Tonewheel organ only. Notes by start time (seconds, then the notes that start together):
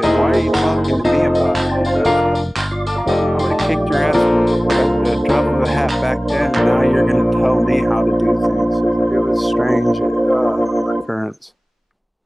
Already playing: G4 D#5
0.04 A#3 D#4 E4 G#4 C5
1.04 C4 D#4 F4 A4 D#5
1.55 G5
1.70 C5 A5
1.95 A4 F5
2.04 F4 A#4 D5
2.71 F4 D5
2.87 A4 F5
2.95 F4 D5
3.06 A3 D#4 F4 G4 C5
3.13 D5
4.13 A#3 C4 F4 A4 C5
4.19 D4
5.91 C5
6.30 F4 D5
6.42 C5
6.56 A#3 D4 F4 C5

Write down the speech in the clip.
And why are you talking to me about it? Because i would have kicked your ass at the drop of a hat back then now you're going to tell me how to do things it, it was strange uh, occurrence